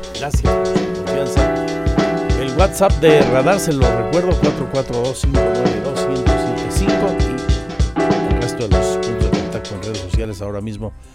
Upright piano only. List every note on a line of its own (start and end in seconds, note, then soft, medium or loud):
0.00 0.20 F#3 medium
0.00 0.20 F#4 medium
0.00 0.20 A4 medium
0.00 0.21 C#5 medium
0.00 0.21 E5 loud
0.45 1.02 F#3 medium
0.45 1.03 F#4 medium
0.45 1.03 A4 medium
0.45 1.03 C#5 medium
0.45 1.04 E5 medium
1.05 1.34 F#3 medium
1.05 1.35 F#4 medium
1.05 1.35 A4 medium
1.05 1.35 C#5 medium
1.05 1.36 E5 medium
1.36 1.94 E3 loud
1.36 1.94 D4 medium
1.36 1.95 F#4 medium
1.36 1.95 G4 medium
1.36 1.95 E5 loud
1.96 2.97 E3 medium
1.96 2.98 D4 medium
1.96 2.98 F#4 medium
1.96 2.98 G4 medium
1.96 2.99 E5 loud
3.06 3.63 E3 loud
3.06 3.63 D4 medium
3.06 3.63 F#4 medium
3.06 3.64 G4 medium
3.06 3.64 E5 loud
3.81 5.09 F#3 medium
3.81 5.10 F#4 medium
3.81 5.10 A4 medium
3.81 5.10 C#5 medium
3.81 5.11 E5 loud
5.34 5.92 F#3 medium
5.34 5.92 F#4 medium
5.34 5.93 A4 medium
5.34 5.93 C#5 medium
5.34 5.93 E5 loud
5.95 6.24 F#3 medium
5.95 6.24 F#4 medium
5.95 6.25 A4 medium
5.95 6.25 C#5 medium
5.95 6.26 E5 medium
6.26 6.84 E3 medium
6.26 6.84 D4 medium
6.26 6.84 F#4 medium
6.26 6.85 G4 medium
6.26 6.85 E5 loud
6.86 7.87 E3 medium
6.86 7.87 D4 medium
6.86 7.88 F#4 medium
6.86 7.88 G4 medium
6.86 7.88 E5 loud
7.96 8.53 E3 loud
7.96 8.53 D4 medium
7.96 8.53 F#4 medium
7.96 8.54 G4 medium
7.96 8.54 E5 loud
8.71 9.99 F#3 medium
8.71 10.00 F#4 medium
8.71 10.00 A4 medium
8.71 10.00 C#5 medium
8.71 10.01 E5 loud